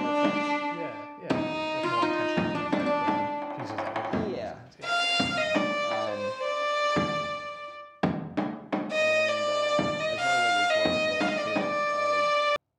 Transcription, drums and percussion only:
0.07 darbuka ka soft
0.25 darbuka tek medium
0.25 frame drum medium
1.30 frame drum loud
1.30 darbuka dum loud
2.37 darbuka dum medium
2.37 frame drum medium
2.72 darbuka tek medium
2.72 frame drum medium
2.89 darbuka ka soft
3.07 darbuka tek medium
3.07 frame drum medium
3.25 darbuka ka soft
3.42 darbuka tek medium
3.50 darbuka ka medium
3.60 darbuka tek medium
3.70 darbuka ka medium
3.78 darbuka tek medium
3.87 darbuka ka medium
3.96 darbuka tek medium
4.05 darbuka ka medium
4.13 frame drum medium
4.13 darbuka dum medium
4.85 darbuka ka soft
5.19 frame drum medium
5.19 darbuka dum medium
5.55 darbuka tek medium
5.55 frame drum medium
5.73 darbuka ka soft
5.91 darbuka tek medium
6.62 darbuka ka soft
6.96 frame drum medium
6.96 darbuka dum medium
7.68 darbuka ka soft
8.03 frame drum medium
8.03 darbuka dum medium
8.37 darbuka tek medium
8.37 frame drum medium
8.55 darbuka ka soft
8.72 darbuka tek medium
8.72 frame drum medium
9.45 darbuka ka soft
9.79 frame drum medium
9.79 darbuka dum medium
10.50 darbuka ka soft
10.85 frame drum medium
10.85 darbuka dum medium
11.21 darbuka tek medium
11.21 frame drum medium
11.39 darbuka ka soft
11.56 darbuka tek medium
11.56 frame drum medium
12.26 darbuka ka soft

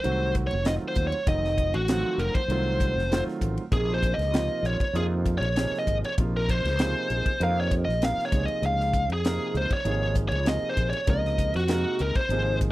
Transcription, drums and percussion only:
0.04 hi-hat pedal medium
0.04 ride medium
0.35 kick medium
0.35 hi-hat pedal medium
0.35 ride medium
0.51 ride medium
0.65 snare loud
0.65 hi-hat pedal medium
0.65 ride medium
0.95 kick medium
0.95 hi-hat pedal medium
0.95 ride medium
1.12 ride medium
1.27 kick loud
1.27 hi-hat pedal medium
1.27 ride medium
1.44 snare soft
1.58 kick medium
1.58 hi-hat pedal medium
1.58 ride medium
1.74 ride medium
1.88 snare loud
1.88 hi-hat pedal medium
1.88 ride medium
2.19 hi-hat pedal medium
2.19 ride medium
2.35 kick medium
2.35 ride medium
2.50 hi-hat pedal medium
2.50 ride medium
2.80 kick medium
2.80 hi-hat pedal medium
2.80 ride medium
2.99 snare soft
3.12 snare loud
3.12 hi-hat pedal medium
3.12 ride medium
3.28 snare soft
3.41 kick medium
3.41 hi-hat pedal medium
3.41 ride medium
3.58 ride medium
3.72 kick loud
3.72 hi-hat pedal medium
3.72 ride medium
4.03 kick medium
4.03 hi-hat pedal medium
4.03 ride medium
4.19 snare soft
4.19 ride medium
4.34 snare loud
4.34 hi-hat pedal medium
4.34 ride medium
4.65 hi-hat pedal medium
4.65 ride medium
4.80 kick medium
4.80 ride medium
4.95 hi-hat pedal medium
4.95 ride medium
5.26 kick medium
5.26 hi-hat pedal medium
5.26 ride medium
5.42 ride medium
5.56 snare loud
5.56 hi-hat pedal medium
5.56 ride medium
5.74 snare soft
5.87 kick medium
5.87 hi-hat pedal medium
5.87 ride medium
6.04 ride medium
6.18 kick loud
6.18 hi-hat pedal medium
6.18 ride medium
6.49 kick medium
6.49 hi-hat pedal medium
6.49 ride medium
6.65 snare soft
6.65 ride medium
6.79 snare loud
6.79 hi-hat pedal medium
6.79 ride medium
7.10 hi-hat pedal medium
7.10 ride medium
7.26 kick medium
7.26 ride medium
7.41 hi-hat pedal medium
7.41 ride medium
7.71 kick medium
7.71 hi-hat pedal medium
7.71 ride medium
7.89 snare soft
8.02 snare medium
8.02 hi-hat pedal medium
8.02 ride medium
8.19 snare soft
8.32 kick medium
8.32 hi-hat pedal medium
8.32 ride medium
8.48 ride medium
8.63 hi-hat pedal medium
8.63 ride medium
8.80 snare soft
8.93 kick medium
8.93 hi-hat pedal medium
8.93 ride medium
9.10 ride medium
9.25 snare loud
9.25 hi-hat pedal medium
9.25 ride medium
9.55 hi-hat pedal medium
9.55 ride medium
9.70 kick medium
9.70 ride medium
9.85 hi-hat pedal medium
9.85 ride medium
10.15 kick medium
10.15 hi-hat pedal medium
10.15 ride medium
10.32 ride medium
10.46 snare loud
10.46 hi-hat pedal medium
10.46 ride medium
10.77 kick medium
10.77 hi-hat pedal medium
10.77 ride medium
10.93 ride medium
11.07 kick loud
11.07 hi-hat pedal medium
11.07 ride medium
11.25 snare soft
11.38 kick medium
11.38 hi-hat pedal medium
11.38 ride medium
11.54 snare soft
11.54 ride medium
11.68 snare loud
11.68 hi-hat pedal medium
11.68 ride medium
11.99 hi-hat pedal medium
11.99 ride medium
12.15 kick medium
12.15 ride medium
12.30 hi-hat pedal medium
12.30 ride medium
12.61 kick medium
12.61 hi-hat pedal medium
12.61 ride medium

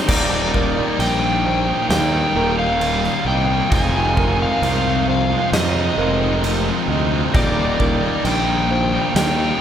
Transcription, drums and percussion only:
0.08 kick loud
0.08 crash loud
0.08 crash medium
0.54 kick medium
1.00 crash medium
1.91 snare loud
1.91 crash medium
2.81 crash medium
3.04 snare soft
3.72 kick loud
3.72 crash medium
4.17 kick medium
4.63 crash medium
5.54 snare loud
5.54 crash medium
6.44 crash medium
7.35 kick loud
7.35 crash medium
7.80 kick medium
8.25 crash medium
9.16 snare loud
9.16 crash medium

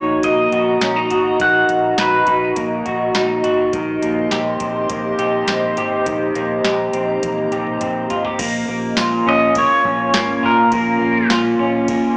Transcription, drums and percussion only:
0.23 kick medium
0.23 closed hi-hat medium
0.52 closed hi-hat soft
0.81 snare medium
0.81 closed hi-hat medium
1.10 closed hi-hat soft
1.40 kick loud
1.40 closed hi-hat medium
1.69 closed hi-hat soft
1.98 snare medium
1.98 closed hi-hat medium
2.27 kick medium
2.27 closed hi-hat soft
2.56 kick medium
2.56 closed hi-hat medium
2.86 kick medium
2.86 closed hi-hat soft
3.15 snare loud
3.15 closed hi-hat medium
3.44 closed hi-hat soft
3.73 kick loud
3.73 closed hi-hat medium
4.02 closed hi-hat medium
4.31 snare medium
4.31 closed hi-hat medium
4.60 kick medium
4.60 closed hi-hat medium
4.90 kick medium
4.90 closed hi-hat medium
5.19 closed hi-hat soft
5.48 snare medium
5.48 closed hi-hat medium
5.77 closed hi-hat soft
6.06 kick medium
6.06 closed hi-hat medium
6.35 closed hi-hat soft
6.65 snare medium
6.65 closed hi-hat medium
6.93 closed hi-hat soft
7.23 kick medium
7.23 closed hi-hat medium
7.23 high tom soft
7.38 high tom soft
7.52 closed hi-hat soft
7.67 mid tom medium
7.81 closed hi-hat medium
7.81 mid tom medium
8.10 closed hi-hat soft
8.10 floor tom medium
8.25 floor tom medium
8.39 kick loud
8.39 crash medium
8.39 ride medium
8.97 snare loud
8.97 ride medium
8.97 tambourine medium
9.55 kick loud
9.55 ride medium
9.85 kick medium
10.14 snare loud
10.14 ride medium
10.14 tambourine medium
10.72 kick loud
10.72 ride medium
11.30 snare medium
11.30 ride medium
11.30 tambourine medium
11.88 kick loud
11.88 ride medium

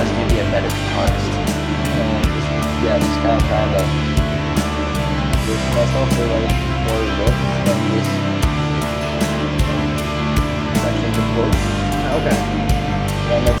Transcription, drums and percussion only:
0.30 kick loud
0.30 ride medium
0.70 ride loud
1.07 kick loud
1.07 ride medium
1.47 snare loud
1.47 ride loud
1.85 ride medium
2.24 kick loud
2.24 ride loud
2.62 ride medium
3.01 snare loud
3.01 ride medium
3.40 kick medium
3.40 ride medium
3.79 ride loud
4.17 kick medium
4.17 ride medium
4.56 snare loud
4.56 ride loud
4.95 ride medium
5.33 kick loud
5.33 crash loud
5.33 tambourine soft
5.53 tambourine soft
5.72 ride medium
5.72 tambourine soft
5.91 tambourine medium
6.11 snare loud
6.11 ride loud
6.11 tambourine medium
6.30 tambourine soft
6.50 kick medium
6.50 ride medium
6.50 tambourine medium
6.70 tambourine soft
6.88 ride loud
6.88 tambourine soft
7.27 kick medium
7.27 ride medium
7.27 tambourine medium
7.47 tambourine soft
7.66 snare loud
7.66 ride loud
7.66 tambourine loud
7.86 tambourine soft
8.04 ride medium
8.04 tambourine medium
8.42 kick loud
8.42 ride loud
8.63 tambourine soft
8.82 ride medium
8.82 tambourine soft
9.01 tambourine medium
9.21 snare loud
9.21 ride loud
9.21 tambourine medium
9.41 tambourine soft
9.58 kick medium
9.58 ride medium
9.58 tambourine medium
9.79 tambourine soft
9.98 ride loud
9.98 tambourine soft
10.36 kick medium
10.36 ride medium
10.36 tambourine medium
10.56 tambourine soft
10.75 snare loud
10.75 ride loud
10.75 tambourine loud
10.95 tambourine soft
11.14 ride medium
11.14 tambourine medium
11.52 kick loud
11.52 tambourine soft
11.52 crash loud
11.74 tambourine soft
11.92 ride medium
11.92 tambourine soft
12.12 tambourine medium
12.31 snare loud
12.31 ride medium
12.31 tambourine medium
12.52 tambourine soft
12.69 kick loud
12.69 ride medium
12.69 tambourine medium
12.90 tambourine soft
13.08 ride loud
13.08 tambourine soft
13.47 kick loud
13.47 ride medium
13.47 tambourine medium

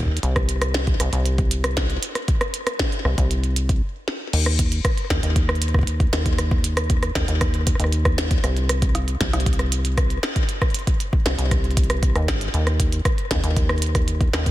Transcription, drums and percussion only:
0.00 kick medium
0.03 kick medium
0.05 kick medium
0.08 kick soft
0.17 closed hi-hat soft
0.23 closed hi-hat soft
0.36 kick loud
0.36 cross-stick medium
0.36 closed hi-hat soft
0.49 closed hi-hat medium
0.62 cross-stick medium
0.62 closed hi-hat soft
0.74 snare loud
0.74 closed hi-hat soft
0.87 kick loud
0.87 closed hi-hat soft
1.00 cross-stick medium
1.00 closed hi-hat medium
1.13 closed hi-hat medium
1.26 closed hi-hat soft
1.38 kick loud
1.38 closed hi-hat soft
1.51 closed hi-hat medium
1.64 cross-stick medium
1.64 closed hi-hat soft
1.77 kick loud
1.77 snare loud
1.77 closed hi-hat medium
1.90 closed hi-hat soft
2.03 closed hi-hat medium
2.15 cross-stick soft
2.15 closed hi-hat soft
2.28 kick loud
2.28 closed hi-hat soft
2.41 cross-stick medium
2.41 closed hi-hat soft
2.54 closed hi-hat medium
2.67 cross-stick medium
2.67 closed hi-hat medium
2.79 kick medium
2.79 snare loud
2.79 closed hi-hat soft
2.92 closed hi-hat soft
3.05 cross-stick medium
3.18 kick loud
3.18 closed hi-hat soft
3.31 closed hi-hat soft
3.44 closed hi-hat soft
3.56 closed hi-hat medium
3.69 kick loud
3.69 closed hi-hat medium
4.08 snare medium
4.33 closed hi-hat medium
4.33 crash medium
4.46 cross-stick medium
4.46 closed hi-hat soft
4.59 kick loud
4.59 closed hi-hat medium
4.72 closed hi-hat medium
4.85 kick loud
4.85 cross-stick medium
4.85 closed hi-hat medium
4.98 closed hi-hat soft
5.10 kick loud
5.10 cross-stick medium
5.10 snare loud
5.10 closed hi-hat loud
5.23 closed hi-hat medium
5.36 kick loud
5.36 closed hi-hat medium
5.49 cross-stick medium
5.49 closed hi-hat soft
5.55 closed hi-hat soft
5.62 closed hi-hat loud
5.68 closed hi-hat soft
5.74 kick loud
5.74 cross-stick medium
5.79 kick medium
5.83 kick medium
5.87 closed hi-hat medium
6.00 kick loud
6.00 closed hi-hat soft
6.13 cross-stick medium
6.13 snare loud
6.13 closed hi-hat loud
6.26 kick loud
6.26 closed hi-hat medium
6.39 cross-stick medium
6.39 closed hi-hat medium
6.51 kick loud
6.64 closed hi-hat medium
6.77 cross-stick medium
6.77 closed hi-hat medium
6.90 kick loud
6.90 closed hi-hat medium
7.03 cross-stick medium
7.03 closed hi-hat soft
7.15 kick loud
7.15 snare loud
7.15 closed hi-hat loud
7.28 closed hi-hat medium
7.41 kick loud
7.41 cross-stick medium
7.41 closed hi-hat medium
7.54 closed hi-hat soft
7.67 kick loud
7.67 cross-stick soft
7.67 closed hi-hat loud
7.75 cross-stick soft
7.80 closed hi-hat medium
7.84 cross-stick soft
7.92 closed hi-hat medium
8.05 kick loud
8.05 cross-stick medium
8.05 closed hi-hat soft
8.18 snare loud
8.18 closed hi-hat medium
8.31 kick loud
8.31 closed hi-hat medium
8.44 cross-stick medium
8.44 closed hi-hat medium
8.57 closed hi-hat soft
8.69 cross-stick medium
8.69 closed hi-hat loud
8.82 kick loud
8.82 closed hi-hat medium
8.95 cross-stick soft
8.95 closed hi-hat medium
9.08 closed hi-hat soft
9.21 kick loud
9.21 snare loud
9.21 closed hi-hat loud
9.33 cross-stick medium
9.33 closed hi-hat soft
9.40 closed hi-hat soft
9.46 kick loud
9.46 closed hi-hat medium
9.53 closed hi-hat soft
9.59 cross-stick soft
9.59 closed hi-hat soft
9.72 closed hi-hat medium
9.85 closed hi-hat medium
9.97 kick loud
9.97 cross-stick medium
9.97 closed hi-hat medium
10.10 closed hi-hat soft
10.23 cross-stick medium
10.23 snare loud
10.23 closed hi-hat medium
10.36 kick loud
10.36 closed hi-hat medium
10.49 closed hi-hat soft
10.62 kick loud
10.62 cross-stick medium
10.62 closed hi-hat soft
10.70 closed hi-hat soft
10.74 closed hi-hat medium
10.79 closed hi-hat soft
10.87 kick loud
10.87 closed hi-hat soft
11.00 closed hi-hat medium
11.13 kick loud
11.26 cross-stick medium
11.26 snare loud
11.26 closed hi-hat medium
11.39 closed hi-hat medium
11.51 kick loud
11.51 cross-stick soft
11.51 closed hi-hat medium
11.64 closed hi-hat soft
11.71 closed hi-hat soft
11.77 kick loud
11.77 closed hi-hat medium
11.84 closed hi-hat soft
11.90 cross-stick medium
11.90 closed hi-hat soft
12.03 kick loud
12.03 closed hi-hat medium
12.16 cross-stick medium
12.16 closed hi-hat soft
12.28 kick loud
12.28 snare loud
12.28 closed hi-hat medium
12.41 closed hi-hat medium
12.54 closed hi-hat soft
12.67 cross-stick medium
12.67 closed hi-hat soft
12.80 kick loud
12.80 closed hi-hat medium
12.92 closed hi-hat medium
13.05 kick loud
13.05 cross-stick medium
13.05 closed hi-hat soft
13.18 closed hi-hat soft
13.31 kick loud
13.31 cross-stick soft
13.31 snare loud
13.31 closed hi-hat medium
13.44 closed hi-hat soft
13.56 kick loud
13.56 closed hi-hat medium
13.69 cross-stick medium
13.69 closed hi-hat soft
13.78 closed hi-hat soft
13.82 closed hi-hat medium
13.86 closed hi-hat soft
13.95 kick loud
13.95 cross-stick soft
13.95 closed hi-hat soft
14.08 closed hi-hat soft
14.21 kick loud
14.21 closed hi-hat soft
14.33 cross-stick medium
14.33 snare loud
14.33 closed hi-hat medium
14.46 kick loud
14.46 closed hi-hat soft

